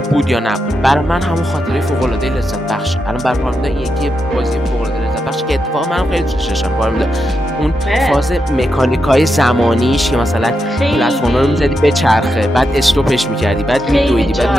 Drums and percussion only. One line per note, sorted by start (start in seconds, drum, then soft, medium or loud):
0.04 shaker medium
0.22 shaker soft
0.55 shaker medium
0.70 kick loud
0.70 shaker medium
0.89 shaker soft
1.03 kick medium
1.22 shaker medium
1.37 shaker soft
1.55 shaker soft
1.88 shaker medium
2.02 kick loud
2.02 snare medium
2.02 shaker medium
2.20 shaker soft
2.35 kick loud
2.53 shaker medium
2.68 shaker medium
2.86 shaker soft
3.01 kick medium
3.19 shaker medium
3.34 kick loud
3.34 shaker medium
3.53 shaker soft
3.67 kick loud
3.85 shaker medium
4.00 shaker soft
4.18 shaker soft
4.51 shaker medium
4.65 kick loud
4.65 snare medium
4.65 shaker medium
4.85 shaker soft
5.17 shaker medium
5.32 shaker medium
5.50 shaker soft
5.83 shaker medium
5.97 kick loud
5.97 shaker soft
6.17 shaker soft
6.30 kick medium
6.49 shaker medium
6.64 shaker medium
6.82 shaker soft
7.15 shaker medium
7.29 kick loud
7.29 snare medium
7.29 shaker medium
7.48 shaker soft
7.62 kick loud
7.81 shaker medium
7.96 shaker medium
8.14 shaker soft
8.28 kick medium
8.47 shaker medium
8.61 kick loud
8.61 shaker soft
8.80 shaker soft
8.94 kick medium
8.94 low conga medium
9.13 shaker medium
9.28 shaker soft
9.46 shaker soft
9.79 shaker medium
9.93 kick loud
9.93 snare medium
9.93 shaker soft
10.12 shaker soft
10.45 shaker medium
10.60 shaker medium
10.78 shaker soft
10.91 high conga medium
11.10 shaker medium
11.25 kick loud
11.25 shaker soft
11.43 shaker soft
11.57 kick medium
11.57 low conga medium
11.77 shaker medium
11.91 shaker soft
12.10 shaker soft
12.24 high conga medium
12.43 shaker medium
12.57 kick loud
12.57 snare medium
12.57 shaker medium
12.76 shaker soft
12.89 kick loud
12.89 high conga medium
13.09 shaker medium
13.24 shaker soft
13.42 shaker soft
13.56 kick medium
13.75 shaker medium
13.89 kick loud
13.89 shaker soft
14.08 shaker soft
14.22 kick medium
14.22 low conga loud
14.41 shaker medium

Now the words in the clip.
بود یا نبود. برای من همون خاطره فوق العاده لذت بخشه. الان بر پارمیدا این یکی بازی فوق العاده لذت بخشه که اتفاقا منم خیلی دوست داشتم پارمیدا اون اه. فاز مکانیکای زمانیش که مثلا پلتفرم رو می‌زدی به چرخه بعد stop ش می‌کردی بعد میدویدی بعد جالب